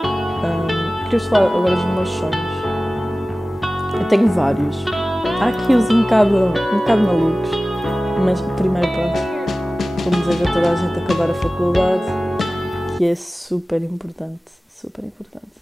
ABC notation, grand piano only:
X:1
M:4/4
L:1/8
Q:"Swing 16ths" 1/4=92
K:F#m
V:1 name="Grand piano"
[C,A,Fg]3 z [A,FG] [A,FB]3 | [C,A,Fg]3 z [A,FA] [A,FG]3 | [B,,F,DFB]3 z [DFc] [DFB]3 | [C,G,CEB]3 z [CEF] [CEF]3 |
[C,A,Fg]3 z [A,FG] [A,Fg]3 |]